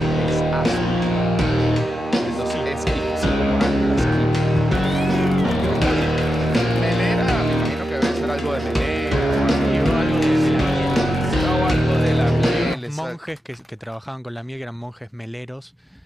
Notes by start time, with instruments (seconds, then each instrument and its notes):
Already playing: fingered electric bass D#1, overdriven electric guitar D#2 A#2 D#3, synth drone D#2, tonewheel organ D#3 G3 A#3 G4 A#4
0.28 ride
0.65 fingered electric bass A#1, overdriven electric guitar A#2 F3 A#3, tonewheel organ A#3 F4 A#4, snare, ride
1.02 ride
1.39 fingered electric bass D#1, overdriven electric guitar D#2 A#2 D#3, tonewheel organ D#3 G3 G4, kick, ride
1.58 snare
1.76 ride
2.12 snare, ride
2.50 ride
2.87 kick, ride
3.23 fingered electric bass C#2, overdriven electric guitar C#3 G#3 C#4, tonewheel organ G#3 C#4 G#4, kick, snare, ride
3.61 snare, ride
3.97 fingered electric bass D#1, overdriven electric guitar D#2 A#2 D#3, tonewheel organ D#3 G3 A#3 G4 A#4, kick, ride
4.34 ride
4.71 fingered electric bass F#1, overdriven electric guitar F#2 C#3 F#3, tonewheel organ C#3 F#3 C#4 F#4 F#5, kick, ride
5.09 snare
5.44 fingered electric bass D#1, overdriven electric guitar D#2 A#2 D#3, tonewheel organ D#3 G3 A#3 G4 A#4, mid tom
5.63 floor tom
5.81 fingered electric bass D#1, overdriven electric guitar D#2 A#2 D#3, synth drone D#2, kick, crash, ride
6.18 ride
6.37 snare
6.54 fingered electric bass A#1, overdriven electric guitar A#2 F3 A#3, tonewheel organ A#3 F4, snare, ride
6.92 ride
7.27 fingered electric bass D#1, overdriven electric guitar D#2 A#2 D#3, tonewheel organ D#3 G3 G4, kick, ride
7.65 ride
8.02 snare, ride
8.38 ride
8.57 snare
8.75 kick, ride
9.11 fingered electric bass C#2, overdriven electric guitar C#3 G#3 C#4, tonewheel organ G#3 C#4 G#4, kick, ride
9.31 snare
9.48 snare, ride
9.85 fingered electric bass D#1, overdriven electric guitar D#2 A#2 D#3, tonewheel organ D#3 G3 A#3 G4 A#4, kick, ride
10.22 ride
10.58 fingered electric bass F#1, overdriven electric guitar F#2 C#3 F#3, tonewheel organ C#3 F#3 C#4 F#4 F#5, kick, ride
10.96 snare, ride
11.32 fingered electric bass D#1, overdriven electric guitar D#2 A#2 D#3, tonewheel organ D#3 G3 A#3 G4 A#4, kick, ride
11.69 fingered electric bass D#1, overdriven electric guitar D#2 A#2 D#3, kick, ride
12.06 ride
12.26 snare
12.42 fingered electric bass A#1, overdriven electric guitar A#2 F3 A#3, tonewheel organ F4, snare, ride